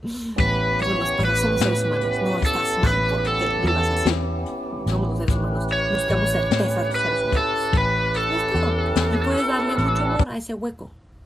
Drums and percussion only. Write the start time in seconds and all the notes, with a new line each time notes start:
0.38 kick, closed hi-hat
0.79 closed hi-hat
1.20 closed hi-hat
1.60 snare, closed hi-hat
2.01 closed hi-hat
2.42 kick, closed hi-hat
2.83 kick, closed hi-hat
3.24 closed hi-hat
3.65 closed hi-hat
4.06 snare, closed hi-hat
4.46 closed hi-hat
4.87 snare, closed hi-hat
5.28 kick, closed hi-hat
5.68 closed hi-hat
6.09 closed hi-hat
6.51 snare, closed hi-hat
6.91 closed hi-hat
7.32 kick, closed hi-hat
7.73 kick, closed hi-hat
8.14 closed hi-hat
8.55 closed hi-hat
8.96 snare, closed hi-hat
9.37 closed hi-hat
9.78 closed hi-hat
10.19 kick, closed hi-hat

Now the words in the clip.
Eso nos pasa. Somos seres humanos. No estás mal porque vivas así. Somos los seres humanos. Buscamos certezas los seres humanos. Y es todo. Y puedes darle mucho amor a ese hueco